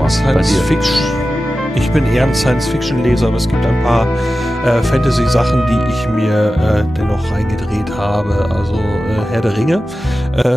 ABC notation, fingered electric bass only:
X:1
M:4/4
L:1/8
Q:1/4=69
K:Em
V:1 name="Fingered electric bass" clef=bass
A,,,4 A,,,3 A,,, | B,,,3 A,,, B,,,2 z ^D,, | E,,,3 E,,,2 F,,,2 C,, |]